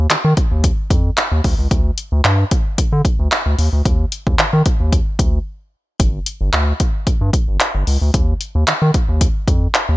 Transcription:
0.10 0.16 D#3 medium
0.10 clap loud
0.10 closed hi-hat medium
0.25 0.34 D#3 loud
0.37 kick loud
0.37 closed hi-hat medium
0.51 0.71 D#2 medium
0.64 kick medium
0.64 closed hi-hat loud
0.90 1.10 F2 medium
0.90 kick loud
0.90 closed hi-hat medium
1.18 clap loud
1.18 closed hi-hat medium
1.32 1.41 D#2 medium
1.44 1.55 D2 loud
1.44 kick medium
1.44 open hi-hat medium
1.59 1.68 C#2 medium
1.71 1.91 D2 loud
1.71 kick loud
1.71 closed hi-hat medium
1.98 closed hi-hat medium
2.12 2.21 D2 loud
2.25 2.44 G2 loud
2.25 clap loud
2.25 closed hi-hat medium
2.51 kick loud
2.51 closed hi-hat medium
2.78 2.84 D3 soft
2.78 kick medium
2.78 closed hi-hat loud
2.92 3.02 D3 medium
3.05 kick loud
3.05 closed hi-hat medium
3.19 3.29 D2 medium
3.32 clap loud
3.32 closed hi-hat medium
3.46 3.55 D2 medium
3.59 3.69 D#2 loud
3.59 open hi-hat medium
3.73 3.82 D2 medium
3.85 4.05 D#2 loud
3.85 kick loud
3.85 closed hi-hat medium
4.12 closed hi-hat medium
4.27 4.36 D#2 loud
4.27 kick medium
4.39 4.45 D#3 medium
4.39 clap loud
4.39 closed hi-hat medium
4.53 4.62 D#3 medium
4.66 kick loud
4.66 closed hi-hat medium
4.80 5.00 D#2 medium
4.93 kick loud
4.93 closed hi-hat loud
5.19 5.39 D2 medium
5.19 kick loud
5.19 closed hi-hat medium
6.00 6.19 G1 loud
6.00 kick loud
6.00 closed hi-hat medium
6.26 closed hi-hat medium
6.41 6.50 G1 medium
6.53 6.73 D2 medium
6.53 clap loud
6.53 closed hi-hat medium
6.80 kick loud
6.80 closed hi-hat medium
7.07 7.12 G2 medium
7.07 kick loud
7.07 closed hi-hat loud
7.21 7.30 G2 loud
7.33 kick loud
7.33 closed hi-hat medium
7.48 7.57 G1 medium
7.60 clap loud
7.60 closed hi-hat medium
7.75 7.84 G1 medium
7.87 7.98 C#2 loud
7.87 open hi-hat medium
8.02 8.11 D2 medium
8.14 8.34 D#2 loud
8.14 kick loud
8.14 closed hi-hat medium
8.41 closed hi-hat medium
8.55 8.64 D#2 loud
8.67 8.73 D#3 medium
8.67 clap loud
8.67 closed hi-hat medium
8.82 8.91 D#3 loud
8.94 kick loud
8.94 closed hi-hat medium
9.09 9.28 D#2 medium
9.21 kick loud
9.21 closed hi-hat loud
9.48 9.67 F2 medium
9.48 kick loud
9.48 closed hi-hat medium
9.75 clap loud
9.75 closed hi-hat medium
9.89 9.96 D#2 medium

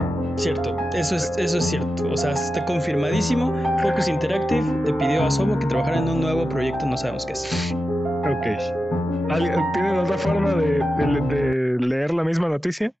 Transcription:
0.00 1.56 F1 medium
0.00 1.56 F2 medium
0.17 0.49 C4 soft
0.37 0.70 G#4 soft
0.57 0.91 F5 soft
0.78 1.12 G#5 medium
0.99 1.33 F5 soft
1.20 1.53 C5 soft
1.40 1.60 G#4 soft
1.60 3.07 F2 medium
1.80 2.10 C4 soft
1.99 2.29 G#4 soft
2.18 2.48 F5 medium
2.36 2.66 G#5 medium
2.55 2.85 F5 soft
2.74 3.03 C5 medium
2.92 3.11 G#4 soft
3.11 4.46 E2 medium
3.29 3.58 C4 soft
3.47 3.75 G4 medium
3.65 3.92 G5 medium
3.82 4.09 C5 medium
4.00 4.26 G5 medium
4.17 4.43 C5 medium
4.33 4.50 G4 medium
4.50 5.17 D#2 medium
4.67 4.94 C4 medium
4.84 5.12 A4 medium
5.01 5.18 F5 medium
5.19 5.92 C#2 medium
5.37 5.67 A#3 soft
5.56 5.86 A#4 soft
5.75 5.94 F5 medium
5.95 7.47 C2 medium
6.15 6.46 C4 soft
6.34 6.65 G4 soft
6.53 6.85 E5 soft
6.73 7.05 G5 medium
6.93 7.24 E5 soft
7.13 7.44 C5 soft
7.33 7.52 G4 soft
7.51 8.88 F2 medium
7.70 7.99 C4 soft
7.88 8.16 G#4 soft
8.05 8.33 F5 soft
8.23 8.51 G#5 medium
8.40 8.68 F5 soft
8.57 8.85 C5 soft
8.75 8.92 G#4 soft
8.91 10.22 F2 medium
9.07 9.34 C#4 soft
9.24 9.51 A#4 soft
9.41 9.68 G5 medium
9.57 9.84 A#5 medium
9.74 10.01 G5 medium
9.90 10.18 C#5 medium
10.07 10.25 A#4 soft
10.25 10.98 E2 medium
10.43 10.73 C#4 soft
10.62 10.93 A#4 soft
10.81 11.01 G5 medium
11.01 11.53 C2 medium
11.20 11.52 C4 soft
11.41 11.53 A#4 soft

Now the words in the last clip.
Cierto, eso es, eso es cierto. O sea, está confirmadísimo. Focus Interactive le pidió a Sobo que trabajara en un nuevo proyecto, no sabemos qué es. Ok. ¿Alguien- ¿Tienen otra forma de, de- de leer la misma noticia?